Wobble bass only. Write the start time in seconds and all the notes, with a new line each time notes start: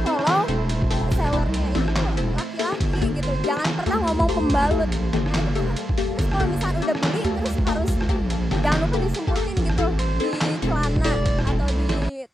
0.48 E1
1.46 C2
1.75 A1
2.17 E1
2.80 G1
3.86 D2
4.83 A#1
5.13 G1
5.55 F1
6.19 G1
7.24 D2
8.22 A#1
8.51 G1
8.93 F1
9.57 A1
10.62 E1
11.60 C2
11.89 A1